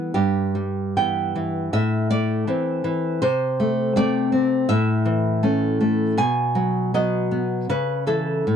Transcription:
nylon-string guitar
Already playing: E3 G3 B3 A4
0.14 G2 G4
0.55 G3
0.97 E3 B3 G5
1.35 E3
1.73 A2 E5
2.10 A3 D5
2.47 E3 C4
2.84 E3
3.22 C3 C5
3.60 A3
3.96 A3 C4 D5
4.32 C4
4.69 A2 E5
5.05 E3
5.43 A3 C#4
5.81 A3
6.17 B2 G#5
6.55 F#3
6.94 F#3 B3 D#5
7.31 B3
7.69 C#3 B4
8.07 E3 E4 A4
8.47 A2

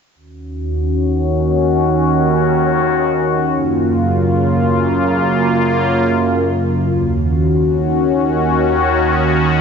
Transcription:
analog synth pad
0.15 D#2 D#3 C#4 F#4
3.51 F#2 C#3 A#3 F4
6.87 D#2 D#3 C#4 F#4

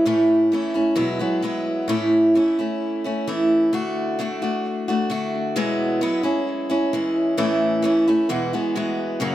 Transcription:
steel-string acoustic guitar
0.05 A2 E3 A3 C#4 E4
0.52 E3 A3 C#4 E4
0.74 A3 C#4 E4
0.96 E2 B2 F#3 G#3 B3 E4
1.19 F#3 G#3 B3 E4
1.42 F#3 G#3 B3 E4
1.88 A2 E3 A3 C#4 E4
2.35 E3 A3 C#4 E4
2.59 A3 C#4 E4
3.04 A3 C#4 E4
3.27 E3 A3 C#4 E4
3.73 D3 A3 D4 F#4
4.19 D3 A3 D4 F#4
4.42 A3 D4 F#4
4.88 A3 D4 F#4
5.10 D3 A3 D4 F#4
5.56 E2 B2 F#3 G#3 B3 E4
6.01 F#3 G#3 B3 E4
6.23 G#3 C#4 E4
6.70 G#3 C#4 E4
6.93 E3 G#3 C#4 E4
7.37 A2 E3 A3 C#4 E4
7.82 E3 A3 C#4 E4
8.07 A3 C#4 E4
8.29 E2 B2 E3 G#3 B3 F#4
8.53 E3 G#3 B3 F#4
8.76 E3 G#3 B3 F#4
9.20 F#2 C#3 F#3 A#3 C#4 F#4

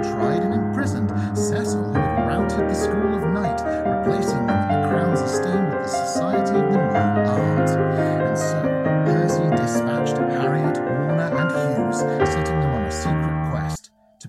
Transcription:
grand piano
Already playing: C#2 G#3 F4 G4
0.20 G#3 F4
0.50 G#2
0.79 G2
1.09 G#2
1.36 G#3
1.66 G#2
1.95 D#2 G5
2.17 A#2 F5
2.39 G3 A#4
2.58 D#4 G4
2.81 G#4
3.02 G4
3.22 A#4
3.44 F5
3.65 D#4 D#5
3.85 G3 F5
4.06 A#2 G4
4.27 G3 A#4
4.48 G2 G5
4.69 D3 F5
4.91 G3 C5
5.12 C4 G4
5.33 G#4
5.52 G4
5.72 C5
5.93 F5
6.15 C4 D#5
6.33 G3 F5
6.54 D3 G4
6.75 G3 C5
6.95 G#2 F5
7.16 G#3 D#5
7.36 D#3 C5
7.57 C4 F4
7.78 G4
7.98 D#4 F4
8.20 C5
8.41 D#5
8.63 C4 D5
8.85 D#3 D#5
9.06 G#3 F4
9.29 D#3 C5
9.52 A#2 F5
9.75 A#3 D5
9.97 D3 C5
10.19 C4 F4
10.42 G4
10.64 D4 F4
10.87 C5
11.09 D5
11.32 C4 C5 D5 C6
11.38 F6
11.54 D3 D5
11.77 A#3 F4
11.99 D3 C5
12.20 D#2 G4
13.05 D#3

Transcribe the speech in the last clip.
tried and imprisoned, Cecil who had routed the School of Night, replacing them in the Crown's esteem with the Society of the New Art. And so Percy dispatched Harriot, Warner, and Hues, setting them on a secret quest to